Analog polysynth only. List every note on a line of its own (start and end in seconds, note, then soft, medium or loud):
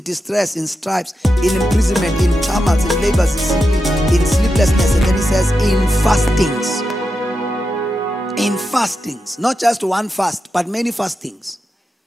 1.25 1.32 G#2 medium
1.25 1.33 B3 medium
1.25 1.32 F#4 medium
1.25 1.33 G#4 medium
1.60 1.72 G#2 medium
1.60 1.72 B3 medium
1.60 1.72 F#4 medium
1.60 1.72 G#4 loud
1.96 2.28 E3 medium
1.96 2.28 D#4 medium
1.96 2.28 E4 medium
1.96 2.28 G#4 loud
2.31 2.39 E3 medium
2.31 2.39 D#4 medium
2.31 2.39 E4 medium
2.31 2.39 G#4 loud
2.79 2.86 E3 medium
2.79 2.86 D#4 medium
2.79 2.86 E4 medium
2.79 2.86 F#4 medium
3.14 3.21 E3 medium
3.14 3.21 C#4 medium
3.14 3.21 E4 medium
3.14 3.21 G#4 medium
3.49 3.61 E3 loud
3.49 3.61 C#4 medium
3.49 3.61 E4 medium
3.49 3.61 G#4 loud
3.85 4.17 D#3 medium
3.85 4.17 C#4 medium
3.85 4.17 D#4 medium
3.85 4.17 F#4 loud
4.20 4.28 D#3 medium
4.20 4.28 C#4 medium
4.20 4.28 D#4 medium
4.20 4.28 F#4 loud
4.68 4.75 D#3 medium
4.68 4.75 C#4 medium
4.68 4.75 D#4 medium
4.68 4.75 F#4 medium
5.03 8.65 B3 medium
5.03 8.65 F#4 medium
5.03 8.65 G#4 loud